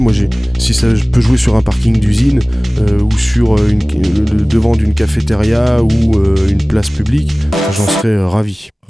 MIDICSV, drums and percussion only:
0, 0, Header, 1, 2, 480
1, 0, Start_track
1, 0, Tempo, 465116
1, 87, Time_signature, 4, 2, 24, 8
1, 8293, End_track
2, 0, Start_track
2, 0, Title_t, "Drums"
2, 88, Note_on_c, 9, 42, 84
2, 88, Note_on_c, 9, 82, 32
2, 191, Note_off_c, 9, 42, 0
2, 191, Note_off_c, 9, 82, 0
2, 207, Note_on_c, 9, 42, 35
2, 310, Note_off_c, 9, 42, 0
2, 327, Note_on_c, 9, 46, 103
2, 327, Note_on_c, 9, 82, 76
2, 430, Note_off_c, 9, 46, 0
2, 431, Note_off_c, 9, 82, 0
2, 447, Note_on_c, 9, 42, 38
2, 448, Note_on_c, 9, 82, 44
2, 551, Note_off_c, 9, 42, 0
2, 551, Note_off_c, 9, 82, 0
2, 567, Note_on_c, 9, 42, 86
2, 567, Note_on_c, 9, 82, 31
2, 670, Note_off_c, 9, 42, 0
2, 670, Note_off_c, 9, 82, 0
2, 687, Note_on_c, 9, 42, 38
2, 790, Note_off_c, 9, 42, 0
2, 807, Note_on_c, 9, 46, 97
2, 808, Note_on_c, 9, 82, 72
2, 910, Note_off_c, 9, 46, 0
2, 911, Note_off_c, 9, 82, 0
2, 927, Note_on_c, 9, 42, 36
2, 927, Note_on_c, 9, 82, 42
2, 1030, Note_off_c, 9, 42, 0
2, 1030, Note_off_c, 9, 82, 0
2, 1047, Note_on_c, 9, 42, 82
2, 1048, Note_on_c, 9, 82, 32
2, 1150, Note_off_c, 9, 42, 0
2, 1151, Note_off_c, 9, 82, 0
2, 1168, Note_on_c, 9, 42, 35
2, 1271, Note_off_c, 9, 42, 0
2, 1287, Note_on_c, 9, 46, 102
2, 1288, Note_on_c, 9, 82, 73
2, 1390, Note_off_c, 9, 46, 0
2, 1391, Note_off_c, 9, 82, 0
2, 1408, Note_on_c, 9, 42, 38
2, 1408, Note_on_c, 9, 82, 44
2, 1511, Note_off_c, 9, 42, 0
2, 1512, Note_off_c, 9, 82, 0
2, 1528, Note_on_c, 9, 42, 85
2, 1529, Note_on_c, 9, 82, 33
2, 1631, Note_off_c, 9, 42, 0
2, 1632, Note_off_c, 9, 82, 0
2, 1647, Note_on_c, 9, 42, 37
2, 1750, Note_off_c, 9, 42, 0
2, 1767, Note_on_c, 9, 46, 100
2, 1768, Note_on_c, 9, 82, 73
2, 1870, Note_off_c, 9, 46, 0
2, 1871, Note_off_c, 9, 82, 0
2, 1887, Note_on_c, 9, 42, 38
2, 1888, Note_on_c, 9, 82, 44
2, 1991, Note_off_c, 9, 42, 0
2, 1991, Note_off_c, 9, 82, 0
2, 2008, Note_on_c, 9, 42, 88
2, 2008, Note_on_c, 9, 82, 33
2, 2111, Note_off_c, 9, 42, 0
2, 2112, Note_off_c, 9, 82, 0
2, 2127, Note_on_c, 9, 42, 38
2, 2230, Note_off_c, 9, 42, 0
2, 2247, Note_on_c, 9, 46, 96
2, 2248, Note_on_c, 9, 82, 76
2, 2350, Note_off_c, 9, 46, 0
2, 2351, Note_off_c, 9, 82, 0
2, 2367, Note_on_c, 9, 42, 38
2, 2367, Note_on_c, 9, 82, 46
2, 2470, Note_off_c, 9, 42, 0
2, 2471, Note_off_c, 9, 82, 0
2, 2487, Note_on_c, 9, 42, 87
2, 2487, Note_on_c, 9, 82, 34
2, 2590, Note_off_c, 9, 42, 0
2, 2590, Note_off_c, 9, 82, 0
2, 2606, Note_on_c, 9, 42, 38
2, 2710, Note_off_c, 9, 42, 0
2, 2727, Note_on_c, 9, 46, 91
2, 2728, Note_on_c, 9, 82, 75
2, 2831, Note_off_c, 9, 46, 0
2, 2831, Note_off_c, 9, 82, 0
2, 2848, Note_on_c, 9, 42, 37
2, 2849, Note_on_c, 9, 82, 44
2, 2951, Note_off_c, 9, 42, 0
2, 2952, Note_off_c, 9, 82, 0
2, 2968, Note_on_c, 9, 42, 86
2, 2968, Note_on_c, 9, 82, 33
2, 3071, Note_off_c, 9, 42, 0
2, 3071, Note_off_c, 9, 82, 0
2, 3087, Note_on_c, 9, 42, 38
2, 3191, Note_off_c, 9, 42, 0
2, 3207, Note_on_c, 9, 46, 100
2, 3208, Note_on_c, 9, 82, 80
2, 3311, Note_off_c, 9, 46, 0
2, 3311, Note_off_c, 9, 82, 0
2, 3327, Note_on_c, 9, 42, 40
2, 3328, Note_on_c, 9, 82, 46
2, 3430, Note_off_c, 9, 42, 0
2, 3431, Note_off_c, 9, 82, 0
2, 3447, Note_on_c, 9, 42, 88
2, 3448, Note_on_c, 9, 82, 35
2, 3550, Note_off_c, 9, 42, 0
2, 3551, Note_off_c, 9, 82, 0
2, 3567, Note_on_c, 9, 42, 38
2, 3670, Note_off_c, 9, 42, 0
2, 3687, Note_on_c, 9, 46, 98
2, 3687, Note_on_c, 9, 82, 78
2, 3790, Note_off_c, 9, 46, 0
2, 3790, Note_off_c, 9, 82, 0
2, 3807, Note_on_c, 9, 42, 37
2, 3808, Note_on_c, 9, 82, 44
2, 3910, Note_off_c, 9, 42, 0
2, 3911, Note_off_c, 9, 82, 0
2, 3927, Note_on_c, 9, 42, 89
2, 3928, Note_on_c, 9, 82, 35
2, 4030, Note_off_c, 9, 42, 0
2, 4031, Note_off_c, 9, 82, 0
2, 4047, Note_on_c, 9, 42, 41
2, 4150, Note_off_c, 9, 42, 0
2, 4167, Note_on_c, 9, 46, 95
2, 4168, Note_on_c, 9, 82, 79
2, 4270, Note_off_c, 9, 46, 0
2, 4271, Note_off_c, 9, 82, 0
2, 4287, Note_on_c, 9, 42, 41
2, 4288, Note_on_c, 9, 82, 47
2, 4390, Note_off_c, 9, 42, 0
2, 4391, Note_off_c, 9, 82, 0
2, 4407, Note_on_c, 9, 42, 93
2, 4408, Note_on_c, 9, 82, 34
2, 4511, Note_off_c, 9, 42, 0
2, 4511, Note_off_c, 9, 82, 0
2, 4527, Note_on_c, 9, 42, 39
2, 4630, Note_off_c, 9, 42, 0
2, 4647, Note_on_c, 9, 46, 93
2, 4647, Note_on_c, 9, 82, 75
2, 4750, Note_off_c, 9, 46, 0
2, 4751, Note_off_c, 9, 82, 0
2, 4767, Note_on_c, 9, 42, 39
2, 4768, Note_on_c, 9, 82, 44
2, 4870, Note_off_c, 9, 42, 0
2, 4871, Note_off_c, 9, 82, 0
2, 4887, Note_on_c, 9, 42, 91
2, 4888, Note_on_c, 9, 82, 32
2, 4991, Note_off_c, 9, 42, 0
2, 4991, Note_off_c, 9, 82, 0
2, 5007, Note_on_c, 9, 42, 38
2, 5110, Note_off_c, 9, 42, 0
2, 5127, Note_on_c, 9, 46, 94
2, 5128, Note_on_c, 9, 82, 79
2, 5230, Note_off_c, 9, 46, 0
2, 5231, Note_off_c, 9, 82, 0
2, 5248, Note_on_c, 9, 42, 40
2, 5249, Note_on_c, 9, 82, 47
2, 5352, Note_off_c, 9, 42, 0
2, 5352, Note_off_c, 9, 82, 0
2, 5367, Note_on_c, 9, 42, 91
2, 5368, Note_on_c, 9, 82, 35
2, 5471, Note_off_c, 9, 42, 0
2, 5471, Note_off_c, 9, 82, 0
2, 5488, Note_on_c, 9, 42, 40
2, 5591, Note_off_c, 9, 42, 0
2, 5608, Note_on_c, 9, 46, 97
2, 5609, Note_on_c, 9, 82, 76
2, 5711, Note_off_c, 9, 46, 0
2, 5712, Note_off_c, 9, 82, 0
2, 5727, Note_on_c, 9, 42, 39
2, 5728, Note_on_c, 9, 82, 45
2, 5830, Note_off_c, 9, 42, 0
2, 5831, Note_off_c, 9, 82, 0
2, 5848, Note_on_c, 9, 42, 92
2, 5849, Note_on_c, 9, 82, 34
2, 5951, Note_off_c, 9, 42, 0
2, 5952, Note_off_c, 9, 82, 0
2, 5968, Note_on_c, 9, 42, 41
2, 6071, Note_off_c, 9, 42, 0
2, 6087, Note_on_c, 9, 46, 96
2, 6088, Note_on_c, 9, 82, 77
2, 6191, Note_off_c, 9, 46, 0
2, 6191, Note_off_c, 9, 82, 0
2, 6207, Note_on_c, 9, 42, 41
2, 6208, Note_on_c, 9, 82, 46
2, 6310, Note_off_c, 9, 42, 0
2, 6311, Note_off_c, 9, 82, 0
2, 6327, Note_on_c, 9, 42, 93
2, 6328, Note_on_c, 9, 82, 33
2, 6430, Note_off_c, 9, 42, 0
2, 6431, Note_off_c, 9, 82, 0
2, 6447, Note_on_c, 9, 42, 40
2, 6551, Note_off_c, 9, 42, 0
2, 6567, Note_on_c, 9, 46, 97
2, 6568, Note_on_c, 9, 82, 74
2, 6671, Note_off_c, 9, 46, 0
2, 6671, Note_off_c, 9, 82, 0
2, 6687, Note_on_c, 9, 42, 40
2, 6688, Note_on_c, 9, 82, 44
2, 6790, Note_off_c, 9, 42, 0
2, 6791, Note_off_c, 9, 82, 0
2, 6807, Note_on_c, 9, 42, 94
2, 6807, Note_on_c, 9, 82, 33
2, 6910, Note_off_c, 9, 42, 0
2, 6911, Note_off_c, 9, 82, 0
2, 6927, Note_on_c, 9, 42, 40
2, 7031, Note_off_c, 9, 42, 0
2, 7047, Note_on_c, 9, 46, 97
2, 7048, Note_on_c, 9, 82, 78
2, 7150, Note_off_c, 9, 46, 0
2, 7151, Note_off_c, 9, 82, 0
2, 7167, Note_on_c, 9, 42, 41
2, 7168, Note_on_c, 9, 82, 46
2, 7271, Note_off_c, 9, 42, 0
2, 7271, Note_off_c, 9, 82, 0
2, 7287, Note_on_c, 9, 42, 92
2, 7288, Note_on_c, 9, 82, 33
2, 7390, Note_off_c, 9, 42, 0
2, 7391, Note_off_c, 9, 82, 0
2, 7407, Note_on_c, 9, 42, 39
2, 7510, Note_off_c, 9, 42, 0
2, 7526, Note_on_c, 9, 46, 99
2, 7527, Note_on_c, 9, 82, 77
2, 7629, Note_off_c, 9, 46, 0
2, 7630, Note_off_c, 9, 82, 0
2, 7647, Note_on_c, 9, 42, 41
2, 7647, Note_on_c, 9, 82, 45
2, 7750, Note_off_c, 9, 42, 0
2, 7751, Note_off_c, 9, 82, 0
2, 7766, Note_on_c, 9, 38, 48
2, 7766, Note_on_c, 9, 42, 92
2, 7869, Note_off_c, 9, 38, 0
2, 7869, Note_off_c, 9, 42, 0
2, 7887, Note_on_c, 9, 42, 40
2, 7990, Note_off_c, 9, 42, 0
2, 8006, Note_on_c, 9, 46, 103
2, 8109, Note_off_c, 9, 46, 0
2, 8127, Note_on_c, 9, 38, 44
2, 8230, Note_off_c, 9, 38, 0
2, 8246, Note_on_c, 9, 42, 92
2, 8293, Note_off_c, 9, 42, 0
2, 8293, End_track
0, 0, End_of_file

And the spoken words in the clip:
Moi, j'ai, si ça je peux jouer sur un parking d'usine ou sur une, devant d'une cafétéria ou une place publique, j'en serais euh, ravi.